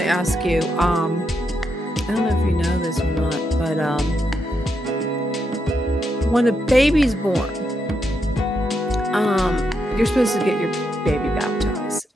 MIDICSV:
0, 0, Header, 1, 7, 480
1, 0, Start_track
1, 0, Key_signature, 4, "minor"
1, 0, Tempo, 674157
1, 201, Time_signature, 4, 2, 24, 8
1, 8544, End_track
2, 0, Start_track
2, 0, Title_t, "Synth texture"
2, 0, Program_c, 0, 99
2, 0, Note_on_c, 0, 59, 87
2, 0, Note_on_c, 0, 83, 82
2, 5959, Note_off_c, 0, 59, 0
2, 5968, Note_on_c, 0, 59, 86
2, 5971, Note_off_c, 0, 83, 0
2, 5971, Note_on_c, 0, 95, 87
2, 8544, Note_off_c, 0, 59, 0
2, 8544, Note_off_c, 0, 95, 0
2, 8544, End_track
3, 0, Start_track
3, 0, Title_t, "Nylon-string guitar"
3, 0, Program_c, 1, 24
3, 0, Note_on_c, 1, 56, 80
3, 0, Note_on_c, 1, 66, 67
3, 0, Note_on_c, 1, 68, 69
3, 0, Note_on_c, 1, 71, 68
3, 0, Note_on_c, 1, 78, 83
3, 172, Note_off_c, 1, 56, 0
3, 175, Note_off_c, 1, 68, 0
3, 178, Note_off_c, 1, 66, 0
3, 181, Note_off_c, 1, 71, 0
3, 185, Note_off_c, 1, 78, 0
3, 192, Note_on_c, 1, 56, 76
3, 200, Note_on_c, 1, 68, 73
3, 206, Note_on_c, 1, 66, 73
3, 211, Note_on_c, 1, 71, 69
3, 216, Note_on_c, 1, 78, 88
3, 1501, Note_off_c, 1, 56, 0
3, 1505, Note_off_c, 1, 68, 0
3, 1508, Note_off_c, 1, 66, 0
3, 1511, Note_off_c, 1, 71, 0
3, 1513, Note_off_c, 1, 78, 0
3, 1531, Note_on_c, 1, 56, 77
3, 1537, Note_on_c, 1, 68, 75
3, 1538, Note_on_c, 1, 66, 69
3, 1541, Note_on_c, 1, 71, 72
3, 1544, Note_on_c, 1, 78, 85
3, 1865, Note_off_c, 1, 56, 0
3, 1867, Note_off_c, 1, 68, 0
3, 1869, Note_off_c, 1, 66, 0
3, 1870, Note_off_c, 1, 71, 0
3, 1872, Note_off_c, 1, 78, 0
3, 2107, Note_on_c, 1, 61, 72
3, 2114, Note_on_c, 1, 68, 68
3, 2123, Note_on_c, 1, 71, 71
3, 2127, Note_on_c, 1, 75, 68
3, 2132, Note_on_c, 1, 76, 90
3, 3419, Note_off_c, 1, 61, 0
3, 3422, Note_off_c, 1, 68, 0
3, 3427, Note_off_c, 1, 71, 0
3, 3428, Note_off_c, 1, 75, 0
3, 3431, Note_off_c, 1, 76, 0
3, 3449, Note_on_c, 1, 61, 82
3, 3456, Note_on_c, 1, 68, 74
3, 3461, Note_on_c, 1, 71, 74
3, 3466, Note_on_c, 1, 75, 69
3, 3471, Note_on_c, 1, 76, 82
3, 4011, Note_off_c, 1, 61, 0
3, 4015, Note_off_c, 1, 68, 0
3, 4018, Note_off_c, 1, 71, 0
3, 4020, Note_off_c, 1, 75, 0
3, 4022, Note_off_c, 1, 76, 0
3, 4031, Note_on_c, 1, 61, 75
3, 4039, Note_on_c, 1, 68, 73
3, 4043, Note_on_c, 1, 71, 67
3, 4052, Note_on_c, 1, 75, 71
3, 4058, Note_on_c, 1, 76, 84
3, 5216, Note_off_c, 1, 61, 0
3, 5219, Note_off_c, 1, 68, 0
3, 5221, Note_off_c, 1, 71, 0
3, 5226, Note_off_c, 1, 75, 0
3, 5228, Note_on_c, 1, 61, 82
3, 5229, Note_off_c, 1, 76, 0
3, 5232, Note_on_c, 1, 68, 75
3, 5240, Note_on_c, 1, 71, 74
3, 5246, Note_on_c, 1, 75, 74
3, 5250, Note_on_c, 1, 76, 89
3, 5930, Note_off_c, 1, 61, 0
3, 5932, Note_off_c, 1, 68, 0
3, 5936, Note_off_c, 1, 71, 0
3, 5939, Note_off_c, 1, 75, 0
3, 5941, Note_off_c, 1, 76, 0
3, 5951, Note_on_c, 1, 56, 75
3, 5957, Note_on_c, 1, 68, 68
3, 5963, Note_on_c, 1, 66, 69
3, 5971, Note_on_c, 1, 71, 67
3, 5974, Note_on_c, 1, 78, 88
3, 7260, Note_off_c, 1, 56, 0
3, 7263, Note_off_c, 1, 68, 0
3, 7266, Note_off_c, 1, 66, 0
3, 7271, Note_off_c, 1, 71, 0
3, 7272, Note_off_c, 1, 78, 0
3, 7290, Note_on_c, 1, 56, 81
3, 7294, Note_on_c, 1, 68, 69
3, 7301, Note_on_c, 1, 70, 72
3, 7306, Note_on_c, 1, 71, 72
3, 7312, Note_on_c, 1, 78, 83
3, 7852, Note_off_c, 1, 56, 0
3, 7854, Note_off_c, 1, 68, 0
3, 7858, Note_off_c, 1, 70, 0
3, 7860, Note_off_c, 1, 71, 0
3, 7863, Note_off_c, 1, 78, 0
3, 7870, Note_on_c, 1, 56, 78
3, 7878, Note_on_c, 1, 68, 67
3, 7884, Note_on_c, 1, 70, 71
3, 7889, Note_on_c, 1, 71, 74
3, 7894, Note_on_c, 1, 78, 90
3, 8544, Note_off_c, 1, 56, 0
3, 8544, Note_off_c, 1, 68, 0
3, 8544, Note_off_c, 1, 70, 0
3, 8544, Note_off_c, 1, 71, 0
3, 8544, Note_off_c, 1, 78, 0
3, 8544, End_track
4, 0, Start_track
4, 0, Title_t, "Muted trumpet"
4, 0, Program_c, 2, 59
4, 5965, Note_on_c, 2, 66, 108
4, 6935, Note_on_c, 2, 68, 118
4, 6946, Note_off_c, 2, 66, 0
4, 7900, Note_on_c, 2, 66, 105
4, 7911, Note_off_c, 2, 68, 0
4, 8384, Note_on_c, 2, 63, 90
4, 8394, Note_off_c, 2, 66, 0
4, 8544, Note_off_c, 2, 63, 0
4, 8544, End_track
5, 0, Start_track
5, 0, Title_t, "Analog synth pad"
5, 0, Program_c, 3, 89
5, 0, Note_on_c, 3, 51, 80
5, 0, Note_on_c, 3, 56, 76
5, 0, Note_on_c, 3, 59, 74
5, 0, Note_on_c, 3, 66, 86
5, 182, Note_off_c, 3, 66, 0
5, 193, Note_on_c, 3, 68, 93
5, 1852, Note_off_c, 3, 56, 0
5, 1853, Note_off_c, 3, 51, 0
5, 1860, Note_off_c, 3, 68, 0
5, 1881, Note_on_c, 3, 49, 77
5, 1884, Note_on_c, 3, 56, 72
5, 1884, Note_on_c, 3, 64, 82
5, 3774, Note_off_c, 3, 59, 0
5, 3796, Note_on_c, 3, 61, 74
5, 5933, Note_off_c, 3, 49, 0
5, 5934, Note_off_c, 3, 64, 0
5, 5937, Note_off_c, 3, 61, 0
5, 5962, Note_on_c, 3, 51, 83
5, 5963, Note_on_c, 3, 59, 71
5, 5963, Note_on_c, 3, 66, 92
5, 7863, Note_off_c, 3, 66, 0
5, 7886, Note_on_c, 3, 68, 87
5, 8544, Note_off_c, 3, 51, 0
5, 8544, Note_off_c, 3, 56, 0
5, 8544, Note_off_c, 3, 59, 0
5, 8544, Note_off_c, 3, 68, 0
5, 8544, End_track
6, 0, Start_track
6, 0, Title_t, "Sub bass"
6, 0, Program_c, 4, 38
6, 193, Note_on_c, 4, 32, 99
6, 284, Note_off_c, 4, 32, 0
6, 335, Note_on_c, 4, 32, 91
6, 402, Note_off_c, 4, 32, 0
6, 571, Note_on_c, 4, 32, 89
6, 640, Note_off_c, 4, 32, 0
6, 912, Note_on_c, 4, 27, 99
6, 1214, Note_off_c, 4, 27, 0
6, 1629, Note_on_c, 4, 39, 95
6, 1874, Note_on_c, 4, 37, 76
6, 1885, Note_off_c, 4, 39, 0
6, 1965, Note_off_c, 4, 37, 0
6, 2114, Note_on_c, 4, 37, 102
6, 2205, Note_off_c, 4, 37, 0
6, 2250, Note_on_c, 4, 37, 84
6, 2320, Note_off_c, 4, 37, 0
6, 2492, Note_on_c, 4, 37, 86
6, 2561, Note_off_c, 4, 37, 0
6, 2832, Note_on_c, 4, 32, 101
6, 3134, Note_off_c, 4, 32, 0
6, 3211, Note_on_c, 4, 32, 85
6, 3280, Note_off_c, 4, 32, 0
6, 4035, Note_on_c, 4, 37, 96
6, 4126, Note_off_c, 4, 37, 0
6, 4175, Note_on_c, 4, 37, 80
6, 4242, Note_off_c, 4, 37, 0
6, 4416, Note_on_c, 4, 37, 86
6, 4483, Note_off_c, 4, 37, 0
6, 4755, Note_on_c, 4, 32, 91
6, 5056, Note_off_c, 4, 32, 0
6, 5713, Note_on_c, 4, 32, 89
6, 5805, Note_off_c, 4, 32, 0
6, 5849, Note_on_c, 4, 32, 104
6, 5919, Note_off_c, 4, 32, 0
6, 5954, Note_on_c, 4, 32, 94
6, 6045, Note_off_c, 4, 32, 0
6, 6086, Note_on_c, 4, 32, 85
6, 6158, Note_off_c, 4, 32, 0
6, 6329, Note_on_c, 4, 32, 88
6, 6399, Note_off_c, 4, 32, 0
6, 6676, Note_on_c, 4, 27, 99
6, 6976, Note_off_c, 4, 27, 0
6, 7054, Note_on_c, 4, 27, 82
6, 7122, Note_off_c, 4, 27, 0
6, 7877, Note_on_c, 4, 32, 97
6, 7967, Note_off_c, 4, 32, 0
6, 8015, Note_on_c, 4, 32, 88
6, 8082, Note_off_c, 4, 32, 0
6, 8254, Note_on_c, 4, 32, 89
6, 8322, Note_off_c, 4, 32, 0
6, 8544, End_track
7, 0, Start_track
7, 0, Title_t, "Drums"
7, 97, Note_on_c, 9, 82, 43
7, 168, Note_off_c, 9, 82, 0
7, 195, Note_on_c, 9, 36, 106
7, 199, Note_on_c, 9, 82, 31
7, 201, Note_on_c, 9, 60, 49
7, 267, Note_off_c, 9, 36, 0
7, 270, Note_off_c, 9, 82, 0
7, 272, Note_off_c, 9, 60, 0
7, 436, Note_on_c, 9, 46, 85
7, 438, Note_on_c, 9, 82, 73
7, 507, Note_off_c, 9, 46, 0
7, 509, Note_off_c, 9, 82, 0
7, 576, Note_on_c, 9, 82, 40
7, 579, Note_on_c, 9, 60, 66
7, 648, Note_off_c, 9, 82, 0
7, 651, Note_off_c, 9, 60, 0
7, 677, Note_on_c, 9, 82, 31
7, 748, Note_off_c, 9, 82, 0
7, 915, Note_on_c, 9, 36, 54
7, 916, Note_on_c, 9, 46, 84
7, 918, Note_on_c, 9, 82, 70
7, 986, Note_off_c, 9, 36, 0
7, 988, Note_off_c, 9, 46, 0
7, 990, Note_off_c, 9, 82, 0
7, 1058, Note_on_c, 9, 82, 40
7, 1061, Note_on_c, 9, 60, 44
7, 1129, Note_off_c, 9, 82, 0
7, 1133, Note_off_c, 9, 60, 0
7, 1160, Note_on_c, 9, 26, 73
7, 1162, Note_on_c, 9, 82, 30
7, 1231, Note_off_c, 9, 26, 0
7, 1233, Note_off_c, 9, 82, 0
7, 1396, Note_on_c, 9, 36, 93
7, 1396, Note_on_c, 9, 46, 85
7, 1398, Note_on_c, 9, 82, 68
7, 1401, Note_on_c, 9, 60, 73
7, 1467, Note_off_c, 9, 36, 0
7, 1467, Note_off_c, 9, 46, 0
7, 1469, Note_off_c, 9, 82, 0
7, 1472, Note_off_c, 9, 60, 0
7, 1536, Note_on_c, 9, 82, 40
7, 1607, Note_off_c, 9, 82, 0
7, 1641, Note_on_c, 9, 82, 28
7, 1712, Note_off_c, 9, 82, 0
7, 1774, Note_on_c, 9, 36, 57
7, 1845, Note_off_c, 9, 36, 0
7, 1877, Note_on_c, 9, 46, 83
7, 1879, Note_on_c, 9, 82, 76
7, 1882, Note_on_c, 9, 60, 40
7, 1948, Note_off_c, 9, 46, 0
7, 1950, Note_off_c, 9, 82, 0
7, 1953, Note_off_c, 9, 60, 0
7, 2020, Note_on_c, 9, 82, 39
7, 2091, Note_off_c, 9, 82, 0
7, 2116, Note_on_c, 9, 36, 100
7, 2121, Note_on_c, 9, 82, 29
7, 2187, Note_off_c, 9, 36, 0
7, 2192, Note_off_c, 9, 82, 0
7, 2258, Note_on_c, 9, 60, 76
7, 2329, Note_off_c, 9, 60, 0
7, 2360, Note_on_c, 9, 46, 92
7, 2362, Note_on_c, 9, 82, 68
7, 2431, Note_off_c, 9, 46, 0
7, 2433, Note_off_c, 9, 82, 0
7, 2499, Note_on_c, 9, 82, 38
7, 2571, Note_off_c, 9, 82, 0
7, 2603, Note_on_c, 9, 82, 30
7, 2674, Note_off_c, 9, 82, 0
7, 2739, Note_on_c, 9, 60, 47
7, 2810, Note_off_c, 9, 60, 0
7, 2838, Note_on_c, 9, 46, 88
7, 2840, Note_on_c, 9, 82, 74
7, 2909, Note_off_c, 9, 46, 0
7, 2911, Note_off_c, 9, 82, 0
7, 2979, Note_on_c, 9, 82, 38
7, 3050, Note_off_c, 9, 82, 0
7, 3079, Note_on_c, 9, 60, 62
7, 3080, Note_on_c, 9, 26, 72
7, 3082, Note_on_c, 9, 82, 30
7, 3150, Note_off_c, 9, 60, 0
7, 3151, Note_off_c, 9, 26, 0
7, 3153, Note_off_c, 9, 82, 0
7, 3316, Note_on_c, 9, 36, 100
7, 3322, Note_on_c, 9, 46, 87
7, 3324, Note_on_c, 9, 82, 70
7, 3387, Note_off_c, 9, 36, 0
7, 3393, Note_off_c, 9, 46, 0
7, 3395, Note_off_c, 9, 82, 0
7, 3461, Note_on_c, 9, 82, 41
7, 3532, Note_off_c, 9, 82, 0
7, 3562, Note_on_c, 9, 60, 45
7, 3567, Note_on_c, 9, 82, 31
7, 3633, Note_off_c, 9, 60, 0
7, 3639, Note_off_c, 9, 82, 0
7, 3801, Note_on_c, 9, 46, 87
7, 3803, Note_on_c, 9, 82, 74
7, 3873, Note_off_c, 9, 46, 0
7, 3875, Note_off_c, 9, 82, 0
7, 3933, Note_on_c, 9, 60, 66
7, 3946, Note_on_c, 9, 82, 40
7, 4004, Note_off_c, 9, 60, 0
7, 4017, Note_off_c, 9, 82, 0
7, 4037, Note_on_c, 9, 36, 110
7, 4047, Note_on_c, 9, 82, 28
7, 4108, Note_off_c, 9, 36, 0
7, 4118, Note_off_c, 9, 82, 0
7, 4290, Note_on_c, 9, 46, 95
7, 4292, Note_on_c, 9, 82, 72
7, 4361, Note_off_c, 9, 46, 0
7, 4363, Note_off_c, 9, 82, 0
7, 4421, Note_on_c, 9, 60, 47
7, 4427, Note_on_c, 9, 82, 39
7, 4492, Note_off_c, 9, 60, 0
7, 4498, Note_off_c, 9, 82, 0
7, 4525, Note_on_c, 9, 82, 30
7, 4596, Note_off_c, 9, 82, 0
7, 4756, Note_on_c, 9, 60, 78
7, 4757, Note_on_c, 9, 36, 59
7, 4762, Note_on_c, 9, 46, 97
7, 4764, Note_on_c, 9, 82, 72
7, 4827, Note_off_c, 9, 60, 0
7, 4828, Note_off_c, 9, 36, 0
7, 4833, Note_off_c, 9, 46, 0
7, 4835, Note_off_c, 9, 82, 0
7, 4902, Note_on_c, 9, 82, 38
7, 4973, Note_off_c, 9, 82, 0
7, 5002, Note_on_c, 9, 26, 73
7, 5004, Note_on_c, 9, 82, 30
7, 5073, Note_off_c, 9, 26, 0
7, 5075, Note_off_c, 9, 82, 0
7, 5236, Note_on_c, 9, 46, 86
7, 5237, Note_on_c, 9, 36, 92
7, 5238, Note_on_c, 9, 82, 72
7, 5243, Note_on_c, 9, 60, 51
7, 5307, Note_off_c, 9, 46, 0
7, 5308, Note_off_c, 9, 36, 0
7, 5309, Note_off_c, 9, 82, 0
7, 5314, Note_off_c, 9, 60, 0
7, 5374, Note_on_c, 9, 82, 40
7, 5445, Note_off_c, 9, 82, 0
7, 5478, Note_on_c, 9, 82, 32
7, 5549, Note_off_c, 9, 82, 0
7, 5615, Note_on_c, 9, 36, 58
7, 5621, Note_on_c, 9, 60, 80
7, 5686, Note_off_c, 9, 36, 0
7, 5692, Note_off_c, 9, 60, 0
7, 5712, Note_on_c, 9, 46, 84
7, 5714, Note_on_c, 9, 82, 70
7, 5784, Note_off_c, 9, 46, 0
7, 5786, Note_off_c, 9, 82, 0
7, 5855, Note_on_c, 9, 82, 37
7, 5927, Note_off_c, 9, 82, 0
7, 5956, Note_on_c, 9, 36, 104
7, 5958, Note_on_c, 9, 82, 29
7, 6027, Note_off_c, 9, 36, 0
7, 6029, Note_off_c, 9, 82, 0
7, 6198, Note_on_c, 9, 46, 91
7, 6200, Note_on_c, 9, 82, 76
7, 6204, Note_on_c, 9, 60, 47
7, 6269, Note_off_c, 9, 46, 0
7, 6271, Note_off_c, 9, 82, 0
7, 6275, Note_off_c, 9, 60, 0
7, 6339, Note_on_c, 9, 82, 39
7, 6410, Note_off_c, 9, 82, 0
7, 6442, Note_on_c, 9, 82, 32
7, 6513, Note_off_c, 9, 82, 0
7, 6584, Note_on_c, 9, 60, 70
7, 6655, Note_off_c, 9, 60, 0
7, 6679, Note_on_c, 9, 46, 92
7, 6681, Note_on_c, 9, 82, 72
7, 6751, Note_off_c, 9, 46, 0
7, 6753, Note_off_c, 9, 82, 0
7, 6820, Note_on_c, 9, 82, 40
7, 6891, Note_off_c, 9, 82, 0
7, 6919, Note_on_c, 9, 26, 80
7, 6921, Note_on_c, 9, 82, 31
7, 6990, Note_off_c, 9, 26, 0
7, 6992, Note_off_c, 9, 82, 0
7, 7059, Note_on_c, 9, 60, 49
7, 7130, Note_off_c, 9, 60, 0
7, 7158, Note_on_c, 9, 36, 98
7, 7160, Note_on_c, 9, 46, 90
7, 7162, Note_on_c, 9, 82, 74
7, 7230, Note_off_c, 9, 36, 0
7, 7231, Note_off_c, 9, 46, 0
7, 7233, Note_off_c, 9, 82, 0
7, 7298, Note_on_c, 9, 82, 41
7, 7370, Note_off_c, 9, 82, 0
7, 7403, Note_on_c, 9, 82, 30
7, 7410, Note_on_c, 9, 60, 87
7, 7474, Note_off_c, 9, 82, 0
7, 7481, Note_off_c, 9, 60, 0
7, 7642, Note_on_c, 9, 46, 92
7, 7644, Note_on_c, 9, 82, 75
7, 7713, Note_off_c, 9, 46, 0
7, 7715, Note_off_c, 9, 82, 0
7, 7778, Note_on_c, 9, 82, 40
7, 7850, Note_off_c, 9, 82, 0
7, 7880, Note_on_c, 9, 36, 108
7, 7883, Note_on_c, 9, 60, 54
7, 7887, Note_on_c, 9, 82, 31
7, 7951, Note_off_c, 9, 36, 0
7, 7954, Note_off_c, 9, 60, 0
7, 7958, Note_off_c, 9, 82, 0
7, 8121, Note_on_c, 9, 46, 85
7, 8123, Note_on_c, 9, 82, 78
7, 8192, Note_off_c, 9, 46, 0
7, 8194, Note_off_c, 9, 82, 0
7, 8262, Note_on_c, 9, 60, 71
7, 8263, Note_on_c, 9, 82, 41
7, 8334, Note_off_c, 9, 60, 0
7, 8334, Note_off_c, 9, 82, 0
7, 8366, Note_on_c, 9, 82, 33
7, 8437, Note_off_c, 9, 82, 0
7, 8544, End_track
0, 0, End_of_file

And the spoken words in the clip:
to ask you. Um, I don't know if you know this or not, but um, when a baby's born, um, you're supposed to get your baby baptized.